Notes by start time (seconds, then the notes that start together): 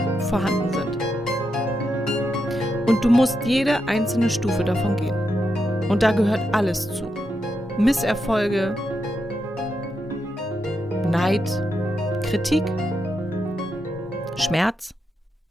Already playing: G#2 C3 D#3 F#3 G#3 A#3 C4 F5
0.04 A#4 C5
0.20 A#3 D#4 D#5
0.32 F4 C5
0.47 F#3 D#4 G#4 C6
0.60 F#4
0.73 A#2 C4 C#4 C#5 C#6
0.87 F4
1.00 C#3 A#4 C5 C#5 G#5
1.14 F4
1.27 G#3 C5 C#5 C6
1.40 G#4
1.53 C3 C4 F5 G#5
1.58 C#5
1.67 C5
1.80 C4 C#4 C#5
1.85 C#5
1.94 F4
2.07 G#3 C#4 G#4 F6
2.13 C#5
2.20 G#4
2.34 C4 C#4 C#5 C#6
2.42 C#5
2.47 F4
2.60 C#3 A#4 C5 G#5
2.69 C#5
2.74 F4
2.87 G#3 C5 C#5 C6
2.97 G#4 C#5
3.14 C3 C4 F5 G#5
3.25 C5 C#5
3.41 C4 C#4 C#5
3.54 F4 C#5
3.68 G#3 C#4 G#4 F6
3.82 G#4
3.94 G#2 A#3 D#4 C5 D#5 A#5
4.08 F4
4.21 D#3 A#4 C5 F5
4.35 F4
4.48 F#3 A#4 C5 D#5 G#5
4.62 F#4
4.75 C3 C4 F5
4.79 C5
4.89 A#4
5.01 D#4 D#5
5.07 C5
5.15 F4
5.28 F#3 D#4 G#4
5.35 C5
5.42 F#4
5.55 A#3 D#4 D#5 A#5
5.63 C5
5.69 F4
5.82 D#3 A#4 F5
5.91 C5
5.95 F4
6.08 F#3 A#4 D#5 G#5
6.19 F#4 C5
6.36 C3 C4 F5
6.46 A#4 C5
6.62 D#4 D#5
6.75 F4 C5
6.89 F#3 D#4 G#4
7.03 F#4
7.16 A#2 C4 C#4 C#5 C#6
7.29 F4
7.43 C#3 A#4 C5 C#5 G#5
7.56 F4
7.69 G#3 C5 C#5
7.83 G#4
7.96 C3 C4 C#5 F5 G#5
8.10 C5
8.23 C#4 C#5
8.28 C#5
8.36 F4
8.50 G#3 C#4 G#4
8.56 C#5
8.63 G#4
8.77 C4 C#4 C#5 C#6
8.84 C#5
8.90 F4
9.03 C#3 A#4 C5 G#5
9.12 C#5
9.17 F4
9.30 G#3 C5 C#5
9.40 C#5
9.44 G#4
9.57 C3 C4 F5 G#5
9.68 C5 C#5
9.83 C#4 C#5
9.96 F4 C#5
10.10 G#3 C#4 G#4
10.24 G#4
10.37 G#2 D#4 C5 D#5 A#5
10.51 F4
10.64 D#3 A#4 C5 F5
10.78 F4
10.91 F#3 A#4 C5 D#5
11.05 F#4
11.17 C3 C4 F5
11.21 C5
11.31 A#4
11.45 D#4 D#5
11.49 C5
11.58 F4
11.71 F#3 D#4 G#4
11.77 C5
11.85 F#4
11.98 D#4 D#5 A#5
12.05 C5
12.11 F4
12.25 D#3 A#4 F5
12.33 C5
12.38 F4
12.51 F#3 A#4 D#5
12.61 F#4 C5
12.78 C3 C4 F5
12.89 A#4 C5
13.05 D#4 D#5
13.17 F4 C5
13.32 F#3 D#4 G#4
13.45 F#4
13.58 A#2 C#4 C#5 C#6
13.72 F4
13.85 C#3 A#4 C5 C#5
13.99 F4
14.12 G#3 C5 C#5
14.25 G#4
14.39 C3 C4 C#5 F5 G#5
14.52 C5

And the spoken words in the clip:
vorhanden sind. Und du musst jede einzelne Stufe davon gehen. Und da gehört alles zu. Misserfolge, Neid, Kritik, Schmerz.